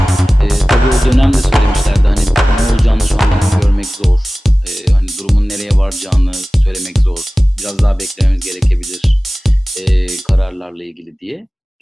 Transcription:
0.08 F#2, open hi-hat
0.19 F#2, closed hi-hat
0.29 kick, closed hi-hat
0.40 F#1
0.50 F#1, open hi-hat
0.60 F#1, closed hi-hat
0.71 kick, clap, closed hi-hat
0.81 F#1
0.92 F#1, open hi-hat
1.02 F#1, closed hi-hat
1.12 kick, closed hi-hat
1.23 F#2
1.33 F#1, open hi-hat
1.44 F#1, closed hi-hat
1.54 kick, clap, closed hi-hat
1.64 F#1
1.75 F#1, open hi-hat
1.85 F#1, closed hi-hat
1.96 kick, closed hi-hat
2.06 E1
2.17 E1, open hi-hat
2.27 E1, closed hi-hat
2.37 kick, clap, closed hi-hat
2.48 F#1
2.58 F#1, open hi-hat
2.69 F#1, closed hi-hat
2.79 kick, closed hi-hat
2.89 F#1
3.00 F#1, open hi-hat
3.10 F#1, closed hi-hat
3.21 kick, clap, closed hi-hat
3.31 F#2
3.42 F#2, open hi-hat
3.52 F#2, closed hi-hat
3.62 kick, closed hi-hat
3.83 open hi-hat
3.94 closed hi-hat
4.04 kick, closed hi-hat
4.25 open hi-hat
4.35 closed hi-hat
4.46 kick, closed hi-hat
4.67 open hi-hat
4.77 closed hi-hat
4.87 kick, closed hi-hat
5.08 open hi-hat
5.19 closed hi-hat
5.29 kick, closed hi-hat
5.50 open hi-hat
5.60 closed hi-hat
5.71 kick, closed hi-hat
5.92 open hi-hat
6.02 closed hi-hat
6.12 kick, closed hi-hat
6.33 open hi-hat
6.44 closed hi-hat
6.54 kick, closed hi-hat
6.75 open hi-hat
6.85 closed hi-hat
6.96 kick, closed hi-hat
7.17 open hi-hat
7.27 closed hi-hat
7.37 kick, closed hi-hat
7.58 open hi-hat
7.69 closed hi-hat
7.79 kick, closed hi-hat
8.00 open hi-hat
8.10 closed hi-hat
8.21 kick, closed hi-hat
8.42 open hi-hat
8.52 closed hi-hat
8.62 kick, closed hi-hat
8.83 open hi-hat
8.94 closed hi-hat
9.04 kick, closed hi-hat
9.25 open hi-hat
9.35 closed hi-hat
9.46 kick, closed hi-hat
9.67 open hi-hat
9.77 closed hi-hat
9.87 kick, closed hi-hat
10.08 open hi-hat
10.19 closed hi-hat
10.29 kick

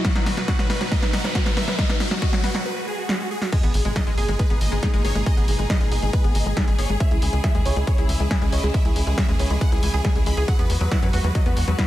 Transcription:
Already playing: B2 F#3 F#4, riser
0.05 D#3 F#3 D#4 F#5, kick, snare, closed hi-hat
0.15 D#4 B4, snare, closed hi-hat
0.26 B4, snare, open hi-hat
0.37 F#3 B4, snare, closed hi-hat
0.48 F#4 F#5, kick, snare, closed hi-hat
0.59 F#3 B4, snare, closed hi-hat
0.70 B4, snare, open hi-hat
0.81 F#3 B4, snare, closed hi-hat
0.92 F#3 D#5, kick, snare, closed hi-hat
1.02 D#4 B4, snare, closed hi-hat
1.13 F#5, snare, open hi-hat
1.24 F#3 B4, snare, closed hi-hat
1.35 F#4 B4, kick, snare, closed hi-hat
1.46 F#3 B4, snare, closed hi-hat
1.57 B4 E5, snare, open hi-hat
1.68 F#3 B4, snare, closed hi-hat
1.79 F#3 D#5, kick, snare, closed hi-hat
1.89 D#4 F#4, snare, closed hi-hat
2.00 F#4, snare, open hi-hat
2.11 F#3 F#4, snare, closed hi-hat
2.22 F#4 D#5, kick, snare, closed hi-hat
2.33 F#3 F#4, snare, closed hi-hat
2.44 F#4 B4, snare, open hi-hat
2.55 F#3 F#4, snare, closed hi-hat
2.65 B4, swell
2.76 F#4
2.87 G#4
2.98 F#4
3.09 F#4, snare
3.20 F#4
3.31 G#4
3.42 F#4, snare
3.52 B2 G#3 A#3 D#4 G#4 D#5, kick, closed hi-hat, crash, impact
3.63 G#1 B3 G#4, closed hi-hat
3.74 G#1 G#4, open hi-hat
3.85 G#1 G#3 G#4, closed hi-hat
3.96 D#4 D#5, kick, snare, closed hi-hat
4.07 A#1 G#3 G#4, closed hi-hat
4.18 G#1 G#4, open hi-hat
4.28 G#1 G#3 G#4, closed hi-hat
4.39 G#3 B4, kick, closed hi-hat
4.50 G#1 B3 G#4, closed hi-hat
4.61 G#1 D#5, open hi-hat
4.72 G#1 G#3 G#4, closed hi-hat
4.83 D#4 G#4, kick, snare, closed hi-hat
4.94 G#1 G#3 G#4, closed hi-hat
5.04 G#1 G#4 C#5, open hi-hat
5.15 G#1 G#3 G#4, closed hi-hat
5.26 G#3 D#5, kick, closed hi-hat
5.37 G#1 B3 G#4, closed hi-hat
5.48 G#1 G#4, open hi-hat
5.59 G#1 G#3 G#4, closed hi-hat
5.70 D#4 D#5, kick, snare, closed hi-hat
5.81 A#1 G#3 G#4, closed hi-hat
5.92 G#1 G#4, open hi-hat
6.02 G#1 G#3 G#4, closed hi-hat
6.13 G#3 B4, kick, closed hi-hat
6.24 G#1 B3 G#4, closed hi-hat
6.35 G#1 D#5, open hi-hat
6.46 G#1 G#3 G#4, closed hi-hat
6.57 D#4 G#4, kick, snare, closed hi-hat
6.68 G#1 G#3 G#4, closed hi-hat
6.79 G#1 G#4 C#5, open hi-hat
6.89 G#1 G#3 G#4, closed hi-hat
7.00 C#3 E3 G#3 E4 E5, kick, closed hi-hat
7.11 C#2 E4 G#4, closed hi-hat
7.22 C#2 G#4, open hi-hat
7.33 C#2 G#3 G#4, closed hi-hat
7.44 G#4 E5, kick, snare, closed hi-hat
7.55 D#2 G#3 G#4, closed hi-hat
7.66 C#2 G#4 C#5, open hi-hat
7.76 C#2 G#3 G#4, closed hi-hat
7.87 G#3 C#5, kick, closed hi-hat
7.98 C#2 E4 G#4, closed hi-hat
8.09 C#2 E5, open hi-hat
8.20 C#2 G#3 G#4, closed hi-hat
8.31 G#4, kick, snare, closed hi-hat
8.42 C#2 G#3 G#4, closed hi-hat
8.52 C#2 C#5 D#5, open hi-hat
8.63 C#2 G#3 G#4, closed hi-hat
8.74 G#3 E5, kick, closed hi-hat
8.85 C#2 E4 G#4, closed hi-hat
8.96 C#2 G#4, open hi-hat
9.07 C#2 G#3 G#4, closed hi-hat
9.18 G#4 E5, kick, snare, closed hi-hat
9.29 D#2 G#3 G#4, closed hi-hat
9.39 C#2 G#4 C#5, open hi-hat
9.50 C#2 G#3 G#4, closed hi-hat
9.61 G#3 F#5, kick, closed hi-hat
9.72 C#2 E4 G#4, closed hi-hat
9.83 C#2 G#5, open hi-hat
9.94 C#2 G#4, closed hi-hat
10.05 G#3 G#4, kick, snare, closed hi-hat
10.15 C#2 G#3 G#4, closed hi-hat
10.26 C#2 G#3 B5, open hi-hat
10.37 C#2 G#4, closed hi-hat
10.48 F#3 B3 F#4 F#5, kick, closed hi-hat
10.59 E2 B3 B4, closed hi-hat
10.70 E2 B4, open hi-hat
10.81 E2 F#3 B4, closed hi-hat
10.91 E4 F#5, kick, snare, closed hi-hat
11.02 F#2 F#3 B4, closed hi-hat
11.13 E2 F#4 B4, open hi-hat
11.24 E2 F#3 B4, closed hi-hat
11.35 F#3 D#5, kick, closed hi-hat
11.46 E2 B3 B4, closed hi-hat
11.56 E2 F#5, open hi-hat
11.67 E2 F#3 B4, closed hi-hat
11.78 E4 B4, kick, snare, closed hi-hat

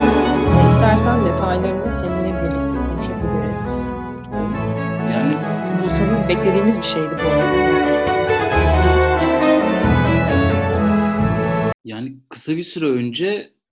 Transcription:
Already playing: D2 D3 B3 D4 F#4 B4 F#6
0.00 G#3 G#4 G#5
0.23 F#3 F#4 F#5
0.35 G#3 G#4 G#5
0.46 E1 E2 E3 G#3 C#4 E4 G#4 C#5 G#5 E6
0.92 C#3 E3 A3 C#4 E4 A4 C#5 A5 E6
1.17 E3
1.29 F#3
1.38 E3 G#3 B3 E4 B4 E6
1.61 F#3 G#3 B3 B4
1.84 C#2 C#3 A3 C#4 C#5
2.06 E2 E3 C#4 E4 E5
2.29 C#2 C#3 A3 C#4 C#5
2.75 B1 B2 G#3 B3 B4
2.97 A1 A2 F#3 A3 A4
3.19 G#1 E2 G#2 E3 G#3 G#4
3.64 B1 B2 G#3 B3 B4
4.30 G#1 G#2 E3 G#3 G#4
4.52 A1 A2 E3 A3 A4 C#5 E5
4.65 E5
4.76 A3 C#4 C#5
4.88 E5
4.98 E3 F#3 A3 A4 C#5 F#5
5.10 E5
5.20 E3 C#5
5.32 E5
5.41 E3 G#3 G#4 C#5 E5
5.54 E5
5.63 D3 F#3 F#4 C#5
5.76 E5
5.86 C#2 C#3 E3 E4 C#5 E5
5.99 E5
6.08 E3 G#3 G#4 C#5
6.20 E5
6.30 E3 F#3 A3 A4 C#5
6.42 E5
6.53 E3 C#5
6.65 E5
6.74 E3 C#5 E5
6.86 E5
6.97 C#5
7.08 E5
7.17 D2 D3 B3 D4 B4 D5 F#5
7.31 F#5
7.40 D4 F#4 F#5
7.53 F#5
7.65 F#5
7.75 F#5
7.84 B3 D4 D5 F#5
7.97 F#5
8.06 D4 F#4 F#5
8.20 F#5
8.28 F#4 A4 F#5 A5
8.39 E4 G#4 F#5 G#5
8.49 D#2 D#3 E4 G#4 C5 F#5 G#5 A5
8.64 F#5
8.73 D#4 F#4 F#5
8.85 F#5
8.96 F#5
9.08 F#5
9.17 C4 E4 E5 F#5
9.29 F#5
9.39 C4 D#4 D#5 F#5
9.52 F#5
9.60 F#3 A3 A4 F#5
9.74 F#5
9.83 E2 E3 G#3 B3 B4 E5 G#5
10.05 C#4 E4 D5 E5
10.27 F#2 C#3 A3 C#4 A4 C#5 F#5 A5
10.50 F#3 A3 A4 D5
10.72 E2 E3 G#3 G#4 B4 E5
11.18 A1 A2 E3 A3 A4 C#5 E5

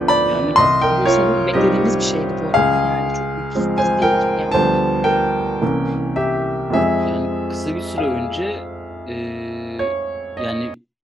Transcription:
Already playing: D2 F3 B3 D4 B4 G5
0.08 D5 B5
0.56 C2 D#5 C6
0.82 A#4 G5
1.05 F4 C#5
1.53 G3 C4 D#4 G4 D#5
2.54 C#2 G#4 F5
3.55 F3 G#3 C4
3.78 C5 G#5
4.02 A#4 G5
4.52 D2 F3 G3 C5 A5
4.56 B3
5.04 A#4 G5
5.61 C2 E3 A#3 C#4
6.16 G4 E5
6.70 F2 F3 G#3 C4 E5
6.74 G#4
7.98 G#4 F5
9.79 C#5
10.37 D#5

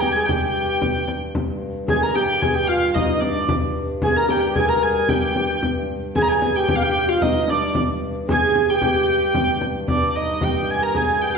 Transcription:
Already playing: G2
0.00 G4 G5, frame drum
0.12 G#4 G#5
0.26 G4 G5, frame drum
0.82 frame drum
1.08 frame drum
1.35 G2, frame drum
1.87 G#4 G#5, frame drum
2.01 A#4 A#5
2.14 G4 G5, frame drum
2.42 G#4 G#5, frame drum
2.54 G4 G5
2.68 F4 F5
2.94 D#4 D#5, frame drum
3.20 D4 D5, frame drum
3.49 frame drum
4.02 G#4 G#5, frame drum
4.16 A#4 A#5
4.29 G4 G5, frame drum
4.55 G#4 G#5, frame drum
4.67 A#4 A#5
4.83 G#4 G#5, frame drum
5.09 G4 G5, frame drum
5.36 G4, frame drum
5.62 G2, frame drum
6.16 G#4 G#5, frame drum
6.22 A#5
6.28 G#4 G#5
6.42 frame drum
6.56 G4 G5
6.67 G4 G5, frame drum
6.75 F5
6.82 G4 G5
7.08 F4 F5
7.22 D#4 D#5, frame drum
7.48 D4 D5, frame drum
7.75 frame drum
8.28 G#4 G#5, frame drum
8.56 frame drum
8.68 G4 G5
8.82 G4 G5, frame drum
9.08 frame drum
9.35 frame drum
9.61 frame drum
9.88 G2 D4 D5, frame drum
10.15 D#4 D#5
10.41 G4 G5, frame drum
10.68 G#5, frame drum
10.82 A#4 A#5
10.95 G#4 G#5, frame drum
11.22 G5

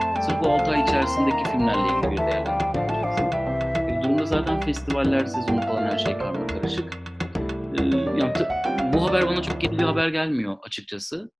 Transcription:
Already playing: F2 A3 C4 C5 A5 C6
0.01 high conga, high timbale, claves
0.15 G3 A3 A4 G5 A5, high conga, high timbale
0.30 high conga, high timbale, low timbale, claves
0.43 C2 F3 F4 F5, high conga
0.59 A3 A4 A5, high conga, high timbale
0.72 A3 F4 F5 A5 F6, high conga
0.87 D#2, high conga, high timbale, low timbale, claves
1.01 A#3 C4 A#4 A#5 C6, high timbale
1.16 D#3 D#4 D#5, high conga
1.30 A#3 A#5, high conga, high timbale
1.44 G3 A3 G4 G5 A5, high conga, high timbale, low timbale, claves
1.59 A#1 A#3 A#5, high conga
1.73 A#3 C4 A#4 A#5 C6, high conga, high timbale
1.88 G3 G4 G5, high conga, high timbale, claves
2.02 D2 C#3 C#5, high conga, low timbale
2.17 E3 A3 A4 E5 A5, high conga, high timbale
2.31 high conga, high timbale, claves
2.45 F3 G3 F4 F5 G5, high conga, high timbale
2.60 high conga, high timbale, low timbale, claves
2.74 A1 D3 F3 D4 D5 F5, high conga
2.88 F3 A3 F4 F5 A5, high conga, high timbale
3.03 F3 D4 D5 F5 D6, high conga
3.17 C2, high conga, high timbale, low timbale, claves
3.32 E3 G3 G4 E5 G5, high conga, high timbale
3.46 C3 C4 C5, high conga
3.61 high conga, high timbale
3.75 E3 E4 E5, high conga, high timbale, low timbale, claves
3.89 G2, high conga
4.04 G3 G4 G5, high conga, high timbale
4.18 E3 E4 E5, high conga, high timbale, claves
4.32 C2, high conga, low timbale
4.47 G3 G4 G5, high conga, high timbale
4.61 high conga, high timbale, claves
4.75 high conga, high timbale
4.90 high conga, high timbale, low timbale, claves
5.05 G2 B3 D4 E4, high conga
5.19 high conga, high timbale
5.34 A5, high conga
5.48 G2 G5, high conga, high timbale, low timbale, claves
5.58 F5
5.62 high timbale
5.67 E5
5.76 A3 A#3 F4 F5, high conga
5.91 E5, high conga, high timbale
6.06 D5, high conga, high timbale, low timbale, claves
6.20 C2 C5, high conga
6.34 A3 A#3 D4 E4 A#4, high conga, high timbale
6.49 E2, high conga, high timbale, claves
6.63 F2, high conga, low timbale
6.77 high conga, high timbale
6.92 high conga, high timbale, claves
7.06 high conga, high timbale
7.20 high conga, high timbale, low timbale, claves
7.35 C2 G3 A3 E4, high conga
7.49 high conga, high timbale
7.64 high conga
7.78 E2, high conga, high timbale, low timbale, claves
7.92 C#5, high conga, high timbale
8.06 G3 A#3 D4 D5, high conga
8.21 D#5, high conga, high timbale
8.35 E5, high conga, high timbale, low timbale, claves
8.49 D#2 F#5, high conga
8.64 G3 C4 C#4 F4 G5, high conga, high timbale
8.78 D#2 F5, high conga, high timbale, claves
8.92 D2 D#5, high conga, low timbale
9.07 D5, high conga, high timbale
9.21 F3 C4 E4 C5, high conga, high timbale, claves
9.36 high conga, high timbale
9.50 high conga, high timbale, low timbale, claves
9.64 A1, high conga
9.78 F3 C4 E4 G4 G5, high conga, high timbale
9.93 high conga

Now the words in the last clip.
sırf o 6 ay içerisindeki filmlerle ilgili bir değerlendirme yapacaksın. E bu durumda zaten festivaller sezonu falan her şey karma karışık. E, yani bu haber bana çok yeni bir haber gelmiyor açıkçası.